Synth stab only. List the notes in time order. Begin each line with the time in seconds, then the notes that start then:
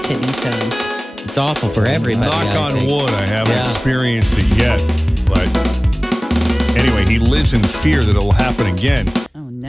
0.14 G#3 C#4 E4 B4
0.61 G#3 C#4 E4 B4
1.66 G#3 C#4 E4 B4
2.42 G#3 C#4 E4 B4
2.70 G#3 C#4 E4 B4
3.08 G#3 C#4 E4 B4
3.46 G#3 C#4 E4 B4
3.65 G#3 C#4 E4 B4
4.70 G#3 C#4 E4 B4
5.55 G#3 C#4 E4 B4
6.22 G#3 C#4 E4 B4
7.74 G#3 C#4 E4 B4
8.58 G#3 C#4 E4 B4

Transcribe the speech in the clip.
kidney stones. it's awful for everybody. Knock I on think. wood, I haven't Yeah. experienced it yet. But anyway, he lives in fear that it'll happen again. Oh no.